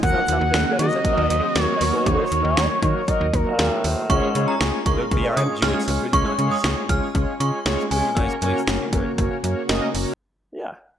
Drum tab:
HH |xxxxxxxo|xxxxxxxo|xxxxxxxo|xxxxxxxo|
SD |--o---o-|--o---o-|--o---o-|--o---o-|
BD |o---o---|o--ooo--|o--oo---|o--oo---|

HH |xxxxxxxo|
SD |--o---o-|
BD |o--oo---|